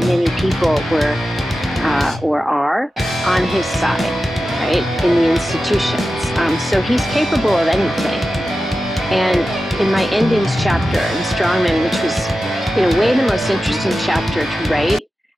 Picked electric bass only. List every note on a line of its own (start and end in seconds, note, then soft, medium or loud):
0.00 0.12 E1 medium
0.27 0.38 B1 loud
0.39 0.50 E1 medium
0.51 0.63 C2 loud
0.64 0.75 E1 medium
0.77 1.00 E1 loud
1.01 1.36 A#1 loud
1.39 1.50 C2 medium
1.51 1.62 E1 medium
1.63 1.75 F1 medium
1.76 1.99 A#1 loud
3.00 3.18 E1 medium
3.25 3.42 E1 medium
3.48 3.66 E1 medium
3.75 3.92 B1 medium
4.00 4.17 B1 loud
4.23 4.41 E1 medium
4.50 4.67 D2 medium
4.73 4.91 E1 medium
4.98 5.16 E1 loud
5.24 5.41 E2 medium
5.49 5.66 E1 medium
5.73 5.91 E1 medium
5.99 6.16 E1 loud
6.23 6.40 E1 loud
6.48 6.65 E1 medium
6.73 6.90 E1 medium
6.98 7.15 G1 loud
7.24 7.41 G1 loud
7.47 7.65 G1 loud
7.73 7.90 D2 loud
7.97 8.14 D2 medium
8.22 8.40 G1 medium
8.46 8.64 E2 medium
8.71 8.89 G1 medium
8.97 9.14 G1 loud
9.20 9.38 G2 medium
9.45 9.63 G1 loud
9.70 9.88 G1 medium
9.95 10.13 G1 medium
10.19 10.37 G1 medium
10.43 10.61 G1 medium
10.69 10.87 B1 medium
10.94 11.12 A1 loud
11.17 11.35 A1 medium
11.43 11.61 A1 loud
11.68 11.86 E1 medium
11.93 12.11 E2 medium
12.18 12.35 A1 medium
12.42 12.60 G2 medium
12.67 12.84 A1 medium
12.91 13.09 A1 loud
13.17 13.34 A2 medium
13.42 13.59 A1 medium
13.66 13.84 A1 loud
13.90 14.08 A1 loud
14.16 14.33 A1 medium
14.39 14.57 A1 medium
14.65 14.83 C#2 medium
14.90 14.99 D2 medium